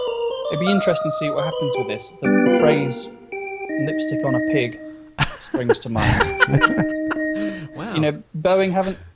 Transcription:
0.07 0.30 A#4 medium
0.31 0.43 C5 medium
0.45 0.67 D5 medium
0.67 0.79 F5 loud
0.78 1.34 D#5 medium
1.38 1.50 C5 loud
1.52 1.74 B4 medium
1.75 1.82 G4 loud
2.24 2.46 G3 medium
2.24 2.45 B3 medium
2.24 2.47 D4 medium
2.24 2.44 G4 medium
2.46 2.58 B3 medium
2.46 2.58 F4 medium
2.46 2.58 G4 medium
2.46 2.58 B4 loud
2.59 2.73 A#3 medium
2.59 2.73 F4 medium
2.59 2.74 G4 medium
2.59 2.74 A#4 loud
3.32 3.65 G4 medium
3.69 4.23 D#4 medium
4.27 4.60 D#4 loud
6.21 6.53 G4 medium
6.58 7.12 D#4 medium
7.16 7.49 D#4 medium

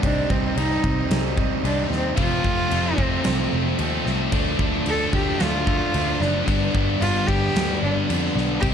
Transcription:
0.02 0.23 C2 loud
0.02 0.55 C3 loud
0.02 0.31 G3 loud
0.02 0.30 C4 loud
0.02 0.31 D4 medium
0.02 0.28 D#4 loud
0.02 kick loud
0.02 crash medium
0.29 0.50 C2 medium
0.29 0.56 G3 medium
0.29 0.59 C4 medium
0.29 0.57 C4 medium
0.29 0.58 D#4 medium
0.29 kick medium
0.56 0.76 C2 loud
0.56 1.09 C3 medium
0.56 0.85 G3 medium
0.56 0.85 C4 medium
0.56 1.11 D#4 loud
0.56 0.82 D#4 medium
0.56 crash medium
0.83 1.04 C2 loud
0.83 1.11 G3 medium
0.83 1.11 C4 medium
0.83 1.12 D#4 medium
0.83 kick loud
1.10 1.51 C2 loud
1.10 1.63 C3 loud
1.10 1.39 G3 medium
1.10 1.37 C4 medium
1.10 1.35 D#4 loud
1.10 snare loud
1.10 crash medium
1.36 1.64 G3 medium
1.36 1.65 C4 medium
1.36 1.66 D#4 medium
1.36 kick loud
1.63 1.84 C2 medium
1.63 2.15 C3 medium
1.63 2.16 G3 medium
1.63 2.17 C4 medium
1.63 1.89 D4 medium
1.63 2.17 D#4 medium
1.63 crash medium
1.91 2.11 D#2 medium
1.91 2.17 G3 medium
1.91 2.17 C4 medium
1.91 2.16 D#4 medium
1.91 snare soft
2.16 2.38 F1 loud
2.16 2.70 F2 loud
2.16 2.69 C3 loud
2.16 2.46 F3 loud
2.16 2.44 A3 loud
2.16 2.42 C4 loud
2.16 3.01 F4 loud
2.16 kick loud
2.16 crash medium
2.43 2.65 F1 medium
2.43 2.71 F3 medium
2.43 2.72 A3 medium
2.43 2.72 C4 medium
2.43 kick medium
2.70 2.92 F1 medium
2.70 3.25 F2 medium
2.70 3.23 C3 medium
2.70 2.99 F3 medium
2.70 2.98 A3 medium
2.70 2.95 C4 medium
2.70 crash medium
2.96 3.18 F1 loud
2.96 3.24 F3 medium
2.96 3.24 A3 medium
2.96 3.25 C4 medium
2.96 3.53 C4 medium
2.96 kick loud
3.24 3.46 C2 medium
3.24 3.78 F2 medium
3.24 3.78 C3 medium
3.24 3.54 F3 loud
3.24 3.53 A3 loud
3.24 3.52 C4 loud
3.24 snare loud
3.24 crash medium
3.53 3.73 F1 loud
3.53 3.79 F3 medium
3.53 3.80 A3 medium
3.53 3.81 C4 medium
3.79 3.99 D#2 medium
3.79 4.31 C3 medium
3.79 4.31 F3 medium
3.79 4.32 A3 medium
3.79 4.32 C4 medium
3.79 crash medium
4.05 4.27 C2 medium
4.05 4.32 F3 medium
4.05 4.31 A3 medium
4.05 4.31 C4 medium
4.05 snare soft
4.32 4.53 D2 loud
4.32 4.84 D3 loud
4.32 4.61 F3 loud
4.32 4.59 A3 loud
4.32 4.58 D4 loud
4.32 kick loud
4.32 crash medium
4.59 4.80 D2 medium
4.59 4.85 F3 medium
4.59 4.86 A3 medium
4.59 4.88 D4 medium
4.59 kick medium
4.85 5.07 D2 loud
4.85 5.37 D3 medium
4.85 5.14 F3 medium
4.85 5.12 A3 medium
4.85 5.11 D4 medium
4.85 5.13 A4 loud
4.85 crash medium
5.11 5.34 D2 medium
5.11 5.38 F3 medium
5.11 5.39 A3 medium
5.11 5.40 D4 medium
5.11 5.44 G4 loud
5.11 kick medium
5.38 5.82 D2 loud
5.38 5.90 D3 medium
5.38 5.67 F3 medium
5.38 5.65 A3 loud
5.38 5.64 D4 loud
5.38 snare loud
5.38 crash medium
5.42 6.24 F4 loud
5.65 5.91 F3 medium
5.65 5.92 A3 medium
5.65 5.93 D4 medium
5.65 kick medium
5.91 6.15 D2 loud
5.91 6.44 D3 medium
5.91 6.45 F3 medium
5.91 6.46 A3 medium
5.91 6.46 D4 loud
5.91 crash medium
6.20 6.41 F#1 medium
6.20 6.47 F3 medium
6.20 6.46 A3 medium
6.20 6.46 D4 medium
6.20 6.75 D4 medium
6.20 snare soft
6.44 6.68 G1 loud
6.44 7.00 G2 loud
6.44 6.98 D3 loud
6.44 6.75 G3 loud
6.44 6.72 B3 loud
6.44 6.70 D4 loud
6.44 kick loud
6.44 crash medium
6.72 6.95 G1 medium
6.72 7.00 G3 medium
6.72 7.01 B3 medium
6.72 7.01 D4 medium
6.72 kick medium
6.99 7.22 G1 loud
6.99 7.55 G2 medium
6.99 7.52 D3 medium
6.99 7.28 G3 medium
6.99 7.27 B3 medium
6.99 7.24 D4 medium
6.99 7.29 F4 loud
6.99 crash medium
7.25 7.49 G1 loud
7.25 7.53 G3 medium
7.25 7.54 B3 medium
7.25 7.55 D4 medium
7.25 7.82 G4 loud
7.25 kick loud
7.53 7.76 D2 medium
7.53 8.07 G2 medium
7.53 8.06 D3 loud
7.53 7.82 G3 loud
7.53 7.81 B3 medium
7.53 7.78 D4 loud
7.53 crash medium
7.57 snare loud
7.79 8.03 G1 medium
7.79 8.08 B3 medium
7.79 8.10 D4 medium
7.83 8.07 G3 medium
7.83 8.08 D4 medium
8.07 8.30 F2 medium
8.07 8.60 D3 medium
8.07 8.60 G3 medium
8.07 8.61 B3 medium
8.07 8.62 D4 medium
8.07 crash medium
8.35 8.56 B1 medium
8.35 8.62 G3 medium
8.35 8.62 B3 medium
8.35 8.61 D4 medium
8.35 snare soft
8.60 8.74 C2 medium
8.60 8.74 C3 medium
8.60 8.74 G3 loud
8.60 8.74 C4 loud
8.60 8.74 D#4 loud
8.60 8.69 G4 loud
8.60 kick loud
8.60 crash medium

